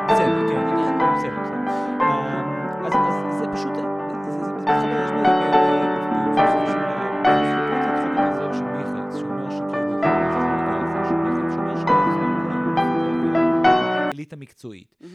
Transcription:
Already playing: B1 D3 G3 D4 G4 D5 B5 D6
0.09 C2 A4 E5 A5
0.26 E3
0.41 A3
0.56 C4
0.71 E4
0.87 C4
1.00 D2 B4 G5 B5
1.20 D3
1.36 G3
1.53 B3
1.67 D4 G4 G5
1.85 B3
2.00 D2 C5 A5 C6
2.18 D3
2.33 F#3
2.48 D4
2.64 F#3
2.79 F#4
2.92 G1 G2 B4 G5 B5
3.08 G3
3.24 D4
3.39 G3
3.54 G4
3.69 D4
3.83 G3
3.99 D4
4.13 G3
4.27 D3
4.42 G3
4.55 D3
4.67 D2 A4 F#5 A5
4.85 D3
4.98 F#3
5.13 D4
5.25 F#3 F#4 F#5
5.41 D4
5.53 F#3 A4 F#5 A5
5.68 D4
5.83 F#3
5.96 D3
6.11 A2
6.26 D3
6.37 B1 G4 D5 G5
6.53 D3
6.68 G3
6.82 D4
6.98 G3
7.12 D4
7.25 D2 F#4 D5 F#5
7.42 D3
7.57 A3
7.72 C4
7.88 D4
8.04 C4
8.17 G1 G2 G4 D5 G5
8.35 G3
8.50 B3
8.66 D4
8.83 B3
8.98 G3
9.14 D3
9.30 G3
9.46 D4
9.61 G3
9.73 D3 D4 D5
9.91 G3
10.03 E1 E2 E4 E5
10.21 E3
10.35 B3
10.51 E3
10.67 G3
10.81 E3
10.95 G3
11.10 E3
11.26 B3
11.41 E3
11.58 G3
11.74 E3
11.87 G1 G2 B4 B5
12.06 E3
12.21 B3
12.35 E3
12.50 B3
12.66 E3
12.77 B3 G4 G5
12.94 E3
13.09 B3
13.23 E3
13.35 B3 E4 E5
13.52 E3
13.64 B1 F#4 F#5
13.81 F#3
13.96 D4

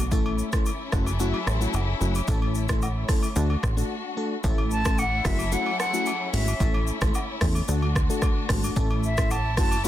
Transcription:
Already playing: B1 A3 D4 F#4
0.11 A1 A3 C#4 E4 A4, kick, shaker
0.26 high agogo
0.39 shaker
0.52 A3 C#4 E4 A4, kick, cross-stick, shaker
0.66 high agogo, shaker
0.92 F#1 F#3 A3 C#4 E4 F#4 G#4 A4, kick, cross-stick, shaker
1.06 high agogo, shaker
1.20 A3 C#4 E4 F#4, shaker
1.34 high agogo
1.47 A1, cross-stick, shaker
1.60 A3 C#4 E4 F#4, shaker
1.74 F#1, high agogo, low woodblock, shaker
2.00 F#1 A3 C#4 E4 F#4, shaker
2.15 high agogo, shaker
2.28 A1 A3 C#4 E4 A4, kick, shaker
2.42 high agogo
2.55 shaker
2.69 A3 C#4 E4 A4, kick, cross-stick, shaker
2.82 high agogo, low woodblock, shaker
3.09 A3 C#4 E4 A4, kick, cross-stick, open hi-hat, shaker
3.23 high agogo, shaker
3.36 D2 A3 D4 F#4 A4, shaker
3.50 high agogo
3.63 A1, kick, cross-stick, shaker
3.77 A3 D4 F#4 A4, shaker
4.17 A3 D4 F#4 A4
4.44 A1 A3 C#4 E4 A4, kick, shaker
4.58 high agogo
4.71 A5, shaker
4.85 A3 C#4 E4 A4, kick, cross-stick, shaker
4.98 F#5, high agogo, low woodblock, shaker
5.25 F#1 F#3 A3 C#4 E4 F#4 G#4 A4 E5, kick, cross-stick, open hi-hat, shaker
5.39 high agogo, shaker
5.52 A3 C#4 E4 F#4 F#5, shaker
5.66 high agogo
5.80 F#5, cross-stick, shaker
5.93 A3 C#4 E4 F#4, shaker
6.06 high agogo, shaker
6.33 G#1 A3 C#4 E4 F#4 E5, open hi-hat, shaker
6.48 high agogo, shaker
6.60 A1 A3 C#4 E4 A4, kick, shaker
6.74 high agogo
6.87 shaker
7.01 A1 A3 C#4 E4 A4, kick, cross-stick, shaker
7.14 high agogo, low woodblock, shaker
7.41 E2 A3 C#4 E4 A4, kick, cross-stick, open hi-hat, shaker
7.55 high agogo, shaker
7.68 D2 A3 D4 F#4 A4, shaker
7.82 high agogo
7.96 kick, cross-stick, shaker
8.09 A3 D4 F#4 A4, shaker
8.22 kick, cross-stick, high agogo, shaker
8.49 G#1 A3 D4 F#4 A4, kick, cross-stick, open hi-hat, shaker
8.64 high agogo, shaker
8.76 A1 A3 C#4 E4 A4, kick, shaker
8.91 high agogo
9.03 E5, shaker
9.17 A3 C#4 E4 A4, kick, cross-stick, shaker
9.31 A5, high agogo, low woodblock, shaker
9.57 F#1 F#3 A3 C#4 E4 F#4 A4 A5, kick, cross-stick, open hi-hat, shaker
9.71 high agogo, shaker

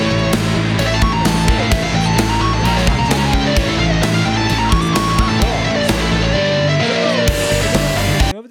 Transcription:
Already playing: A2 E3 A3 C#5
0.10 A1 A2 E3
0.32 A1 A2 E3, snare, crash
0.55 A1 A2 E3
0.78 A1 A2 E3 A3 C#5, crash
0.87 E5
0.94 A5
1.01 A1 A2 E3 C#6, kick
1.13 A#5
1.23 A1 A2 E3 A5, snare, crash
1.48 A2 E3 A3, kick
1.60 F5
1.70 A1 A2 E3 A3 E5, kick, crash
1.84 F5
1.92 A1 A2 E3 G5
2.06 A5
2.16 A1 A2 E3 A5, snare, crash
2.30 A#5
2.39 A1 A2 E3 C#6
2.54 A5
2.62 A#1 A#2 F3 A#3 A#5, crash
2.77 C#5, snare
2.87 C2 A#2 F3 F5, kick
2.98 A#5
3.08 C#2 C#3 G#3 C#4 G#5, snare, crash
3.19 A#5
3.25 G#5
3.33 C#3 G#3 C#4 G5, kick
3.47 D5
3.55 A1 A2 E3 A3 C#5, kick, crash
3.69 A4
3.78 A1 A2 E3 F5
3.91 D#5
4.02 A1 A2 E3 E5, snare, crash
4.14 F5
4.25 A1 A2 E3 G5
4.37 A5
4.47 A1 A2 E3 A3 A5, crash
4.58 A#5
4.70 A1 A2 E3 C#6, kick
4.81 D6
4.94 A1 A2 E3 C#6, snare, crash
5.18 A2 E3 A3, kick
5.29 A5
5.40 A1 A2 E3 A3 G5, kick, crash
5.53 F5
5.65 A1 A2 E3 E5
5.76 D5
5.88 A1 A2 E3 C#5, snare, crash
6.00 E4
6.12 A1 A2 E3 A4
6.22 C#5
6.34 G2 D3 G3 D5
6.58 G2 D3
6.69 E5
6.80 A#2 F3 A#3 A#4 E5 F5
7.04 A#2 F3 A#3 A#4 D5
7.28 G1 G2 D3 G3, kick, crash
7.50 G1 G2 D3 G3, open hi-hat
7.62 G2 D3 C#5 E5
7.73 G1 G2 D3 G3, snare, open hi-hat
7.96 G1 G2 D3 G3 D5 F5, open hi-hat
8.08 G2 D3
8.19 G1 G2 D3 G3 D5 G5, kick, open hi-hat

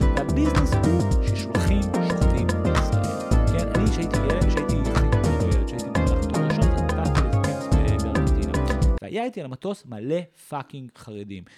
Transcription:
Already playing: C2 C4 D4 E4 G4 A4 D5 E5 D6
0.00 G3 C4 D4 E4 B4, kick, low conga, shaker
0.17 cross-stick, shaker
0.29 D2, high conga, shaker
0.44 G3 C4 D4 E4 B4, shaker
0.56 D2, kick, clap, low conga, shaker
0.72 G3 C4 D4 E4 G4, cross-stick, mid tom, shaker
0.83 F2 G3 A#3 C4 D#4 F4 A#4 D#5 F5, open hi-hat, high conga, low conga, shaker
0.99 G2, shaker
1.11 kick, shaker
1.27 mid tom, shaker
1.38 high conga, shaker
1.54 F2 G3 C4 D#4 F4 A4, cross-stick, shaker
1.66 kick, shaker
1.82 high conga, shaker
1.93 F3 G3 C4 D#4 F4 A#4, shaker
2.10 cross-stick, high conga, shaker
2.21 F2 G3 C4 D#4 F4 A#4, kick, low conga, shaker
2.37 F2, shaker
2.49 cross-stick, high conga, shaker
2.65 D#2 G3 C4 D#4 F4 C5, shaker
2.76 G5, kick, clap, low conga, shaker
2.92 F5, mid tom, shaker
3.04 open hi-hat, high conga, low conga, shaker
3.20 D#5, shaker
3.31 A1 G3 B3 D4 E4 A4 B4 A5 D6, kick, shaker
3.47 mid tom, shaker
3.59 high conga, shaker
3.75 A1 G3 B3 D4 E4 F#4, cross-stick, shaker
3.86 kick, shaker
4.02 high conga, shaker
4.14 G1 G3 B3 D4 E4 B4, cross-stick, shaker
4.30 cross-stick, high conga, shaker
4.41 G3 B3 D4 E4 B4, kick, low conga, shaker
4.57 cross-stick, shaker
4.69 A1, high conga, shaker
4.85 G3 B3 D4 E4 A4, shaker
4.96 A1, kick, clap, low conga, shaker
5.12 G3 B3 D4 E4 B4, cross-stick, mid tom, shaker
5.24 D#2 G#3 C#4 D#4 F4 A#4 F5 G#5 D#6, open hi-hat, high conga, low conga, shaker
5.40 F2, shaker
5.51 kick, shaker
5.68 shaker
5.79 high conga, shaker
5.95 D#2 G#3 C#4 D#4 F4 C5, cross-stick, shaker
6.07 kick, shaker
6.22 high conga, shaker
6.34 D#3 G#3 C#4 D#4 F4 A#4, shaker
6.50 cross-stick, high conga, shaker
6.61 D#2 G#3 C#4 D#4 F4 G#4, kick, low conga, shaker
6.77 D#2, shaker
6.89 G5, cross-stick, high conga, shaker
7.05 C#2 F5, shaker
7.17 D#5, kick, clap, low conga, shaker
7.33 C#5, mid tom, shaker
7.44 C5, cross-stick, open hi-hat, high conga, low conga, shaker
7.60 A#4, shaker
7.71 D2 G3 C4 D4 E4 A4 C5 E5 G5 D6, kick, shaker
7.88 mid tom, shaker
7.99 high conga, shaker
8.15 D2 G3 C4 D4 E4 G4, cross-stick, shaker
8.27 kick, shaker
8.42 high conga, shaker
8.54 C2 G3 C4 D4 E4 B4, cross-stick, shaker
8.70 cross-stick, high conga, shaker
8.82 kick, low conga, shaker

